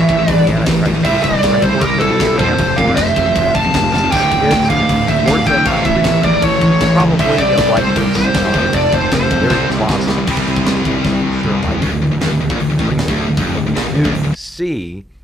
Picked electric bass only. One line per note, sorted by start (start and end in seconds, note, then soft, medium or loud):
0.09 0.22 A1 medium
0.28 0.41 A1 loud
0.48 0.60 A1 loud
0.66 0.79 A1 medium
0.86 0.98 A1 loud
1.05 1.18 C2 loud
1.24 1.37 C2 loud
1.43 1.56 C2 loud
1.62 1.75 C2 medium
1.82 1.95 C2 loud
2.01 2.14 C2 loud
2.20 2.41 C2 medium
2.39 2.52 F1 loud
2.59 2.71 F1 loud
2.78 2.91 F1 loud
2.97 3.10 F1 loud
3.16 3.29 F1 medium
3.36 3.48 F1 loud
3.55 3.68 F1 medium
3.74 3.87 F1 medium
3.94 4.06 F1 loud
4.12 4.25 D1 loud
4.32 4.45 D1 medium
4.51 4.64 D1 loud
4.70 4.83 D1 medium
4.89 5.02 D1 loud
5.09 5.21 D1 medium
5.28 5.40 D1 medium
5.47 5.60 D1 loud
5.66 5.79 A1 loud
5.85 5.98 A1 medium
6.04 6.17 A1 loud
6.24 6.36 A1 loud
6.42 6.55 A1 loud
6.61 6.74 A1 loud
6.81 6.94 A1 loud
7.00 7.13 C#2 loud
7.19 7.32 C2 loud
7.39 7.51 C2 medium
7.57 7.70 C2 loud
7.77 7.90 C2 medium
7.96 8.09 C2 loud
8.15 8.28 C2 medium
8.35 8.47 E1 loud
8.54 8.67 F1 loud
8.73 8.86 F1 loud
8.93 9.05 F1 loud
9.12 9.25 F1 medium
9.31 9.44 F1 medium
9.51 9.63 C2 loud
9.69 9.82 C2 medium
9.89 10.02 C2 loud
10.07 10.20 C2 loud
10.28 10.43 C2 medium
10.46 10.62 C2 medium
10.66 10.81 C2 loud
10.86 11.01 C2 medium
11.05 11.20 C2 loud
11.23 11.39 C2 medium
11.44 11.59 C2 medium
11.63 11.78 E1 medium
11.82 11.91 D1 medium
11.92 12.00 D1 medium
12.01 12.10 D1 medium
12.11 12.20 D1 medium
12.21 12.30 D#1 medium
12.30 12.39 D1 medium
12.41 12.50 D1 medium
12.50 12.59 A#1 medium
12.61 12.69 D1 medium
12.70 12.78 D1 medium
12.79 12.88 A1 medium
12.89 13.07 D1 medium
13.08 13.26 D1 medium
13.28 13.37 D1 medium
13.38 13.55 F1 medium
13.57 13.66 D1 medium
13.66 13.75 D1 medium
13.75 13.85 A#1 medium
13.86 13.95 D1 medium
13.95 14.04 D1 medium
14.05 14.14 D1 medium
14.14 14.23 D1 medium
14.24 14.33 D1 medium